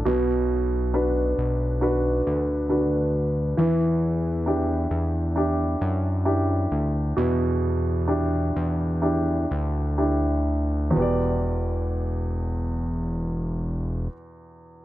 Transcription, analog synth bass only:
X:1
M:4/4
L:1/8
Q:1/4=66
K:Em
V:1 name="Analog synth bass" clef=bass
B,,,3 B,,,2 D,,3 | E,,3 E,,2 F,,2 D,, | E,,3 E,,2 D,,3 | E,,,8 |]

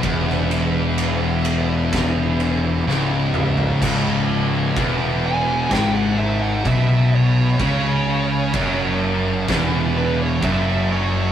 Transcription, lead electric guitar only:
X:1
M:4/4
L:1/16
Q:1/4=64
K:C#m
V:1 name="Lead electric guitar"
z16 | z6 g2 =g f e f e2 c2- | c6 z4 B c e2 c2 |]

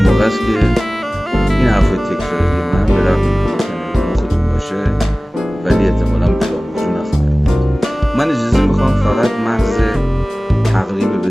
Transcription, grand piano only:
X:1
M:4/4
L:1/16
Q:"Swing 16ths" 1/4=85
K:Gdor
V:1 name="Grand piano"
[G,A,B,DFc]6- [G,A,B,DFc] [F,G,B,DA]3 [G,B,DFA]6 | [G,B,DFA]3 [G,B,DFA]3 [G,B,DFc]2 z6 [F,=B,DE^G]2 | [G,A,C_EA]3 [G,A,CEG]3 [G,A,CEA]2 z2 [^F,CD^E^A]6 | [G,B,DFA]3 [G,B,DFc]3 [G,B,DFB]6- [G,B,DFB] z [G,B,DFA]2 |]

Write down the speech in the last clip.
موقع است که این حرفای تکراری من به رغم اینکه ممکنه رو مختون باشه ولی احتمالا بلا موضوع نخواهد من اجازه می‌خوام فقط محض تقریب به